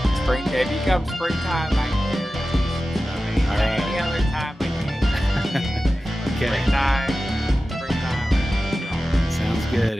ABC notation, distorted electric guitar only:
X:1
M:4/4
L:1/8
Q:1/4=146
K:Clyd
V:1 name="Distorted electric guitar" clef=bass
[D,,D,] z [G,,G,] [D,,D,] D,, z [E,,E,] D,, | [D,,D,] [G,,G,] z [E,,E,]3 [D,,D,] [A,,A,] | [D,,D,] z [G,,G,] [D,,D,] D,, z [E,,E,] D,, | [D,,D,] [G,,G,] z D,, z [A,,A,] [D,,D,] [B,,B,] |
[D,,D,] z [G,,G,] [D,,D,] D,, z [E,,E,] D,, | [D,,D,] [G,,G,] z [E,,E,]3 [D,,D,] [A,,A,] |]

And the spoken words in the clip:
Yeah. Spring. If you come springtime, I can guarantee some stuff. Anytime, any other time, I can't guarantee anything. But springtime, springtime, I can put you on it. Sounds good.